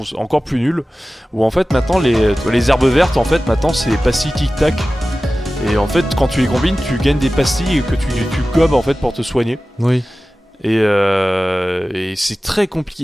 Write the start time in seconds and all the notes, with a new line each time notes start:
1.70 C#4 C#5 E5, kick, closed hi-hat
1.81 C#4 G#4, closed hi-hat
1.93 C#2 C#4 G#4, open hi-hat, ride
2.04 G#3 C#5 E5, closed hi-hat
2.15 G#4 C#5 D#5, kick, clap, closed hi-hat
2.26 G#4 C#5, clap
2.37 C#2 C#4 B4 D#5, open hi-hat, ride
2.48 D#4, closed hi-hat
2.59 C#5, kick, closed hi-hat
2.70 C#4
2.81 C#2 C#4, open hi-hat, ride
2.92 G#1 G#3, closed hi-hat
3.03 G#4, kick, clap, closed hi-hat
3.14 C#5, closed hi-hat
3.25 G#1 C#4 G#5, open hi-hat, ride
3.36 C#4, closed hi-hat
3.47 C#4 E5 G#5, kick, closed hi-hat
3.58 C#4 B4, closed hi-hat
3.69 E1 C#4 B4, open hi-hat, ride
3.80 G#3 E5 G#5, closed hi-hat
3.91 B4 C#5 F#5, kick, clap, closed hi-hat
4.02 B4 C#5, clap, open hi-hat
4.13 E1 C#4 D#5 F#5, open hi-hat, ride
4.24 D#4, closed hi-hat
4.35 C#5, kick, closed hi-hat
4.46 C#4
4.57 E1 C#4, open hi-hat, ride
4.68 E2 G#3, closed hi-hat
4.79 G#4, kick, clap, closed hi-hat
4.90 C#5, clap, closed hi-hat
5.01 B1 C#4, open hi-hat, ride
5.12 C#4, closed hi-hat
5.23 C#3 G#3 A3 C#4 F#4 A4 C#5 F#5, kick, closed hi-hat
5.34 C#4 F#4, closed hi-hat
5.45 F#1 C#4 F#4, open hi-hat, ride
5.56 C#3 G#3 A3 F#4 A4 F#5, closed hi-hat
5.67 F#4 B4 C#5, kick, clap, closed hi-hat
5.78 C#3 G#3 A3 F#4 C#5, clap
5.89 F#1 C#4 C#5 E5, open hi-hat, ride
6.01 C#3 G#3 A3 D#4 F#4, closed hi-hat
6.12 C#5, kick, closed hi-hat
6.23 C#4
6.34 F#1 C#3 G#3 A3 C#4 F#4, open hi-hat, ride
6.45 F#2 G#3, closed hi-hat
6.56 C#3 G#3 A3 F#4 G#4, kick, clap, closed hi-hat
6.67 C#5, closed hi-hat
6.78 C#2 C#3 G#3 A3 C#4 F#4 D#5, open hi-hat, ride
6.89 C#4, closed hi-hat
7.00 D#3 G#3 B3 C#4 G#4 B4 G#5, kick, closed hi-hat
7.11 C#4 G#4, closed hi-hat
7.22 G#1 C#4 G#4, open hi-hat, ride
7.33 D#3 G#3 B3 G#4 D#5 F#5, closed hi-hat
7.44 G#4 C#5 F#5, kick, clap, closed hi-hat
7.55 D#3 G#3 B3 G#4 C#5, clap, open hi-hat
7.66 G#1 C#4 B4 D#5, open hi-hat, ride
7.77 D#3 G#3 B3 D#4 G#4, closed hi-hat
7.88 C#5, kick, closed hi-hat
7.99 C#4
8.10 G#1 D#3 G#3 B3 F#4 G#4, open hi-hat, ride
8.21 G#2 F#4, closed hi-hat
8.32 D#3 G#3 B3 C#4 G#4, kick, clap, closed hi-hat
8.43 F#4, clap, closed hi-hat
8.54 C#2 E3 G#3 C#4 G#4 E5, kick, crash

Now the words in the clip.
encore plus nul. Où en fait maintenant les les herbes vertes en fait maintenant c'est des pastilles tic tac. Et en fait quand tu les combines tu gagnes des pastilles que tu tu gobes en fait pour te soigner. Oui. Et, euh, et c'est très compliqué.